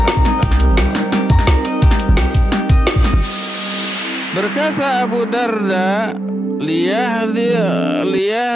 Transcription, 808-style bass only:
0.43 0.70 C2 loud
0.69 0.79 G1 medium
0.77 0.85 C2 medium
1.30 1.38 F2 medium
1.47 1.55 C2 medium
2.08 2.19 G1 medium
2.17 2.25 C2 medium
3.13 3.21 G1 loud

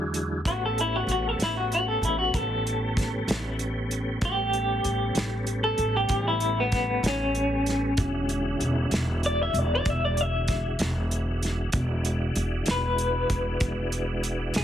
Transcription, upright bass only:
0.00 0.41 E2 medium
0.45 1.04 A1 medium
1.07 1.36 A1 medium
1.39 1.98 A1 medium
2.02 2.31 A1 medium
2.34 3.24 A1 medium
3.27 4.18 A1 medium
4.21 4.80 A1 medium
4.85 5.13 A1 medium
5.15 5.74 A1 medium
5.78 6.07 A1 medium
6.09 7.00 A1 medium
7.03 7.94 A1 medium
7.97 8.56 E1 medium
8.60 8.89 E1 medium
8.91 9.50 E1 medium
9.53 9.83 E1 medium
9.86 10.76 E1 medium
10.80 11.70 E1 medium
11.73 12.32 E1 medium
12.36 12.65 E1 medium
12.67 13.26 E1 medium
13.30 13.59 E1 medium
13.61 14.51 E1 medium
14.55 14.63 E1 medium

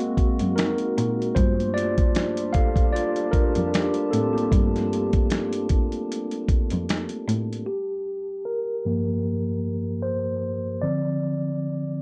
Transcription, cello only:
0.41 0.55 F#2 medium
0.98 1.16 A#2 medium
1.36 2.73 G2 medium
3.56 3.70 F2 medium
4.13 4.31 A2 medium
4.52 5.88 G2 loud
6.72 6.86 F2 medium
7.28 7.47 A2 medium

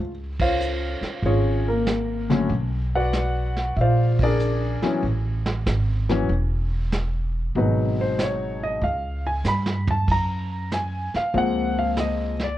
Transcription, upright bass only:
0.00 0.99 C#2 medium
1.01 muted upright bass stroke soft
1.23 2.46 G#1 medium
2.49 3.72 B1 medium
3.76 4.78 A#1 medium
4.83 muted upright bass stroke soft
5.02 5.62 A1 medium
5.66 6.25 G#1 medium
6.29 7.52 E1 medium
7.55 8.78 G#1 medium
8.82 9.41 C#2 medium
9.45 10.04 G2 medium
10.08 11.10 F#2 medium
11.14 muted upright bass stroke soft
11.34 12.57 C#2 medium

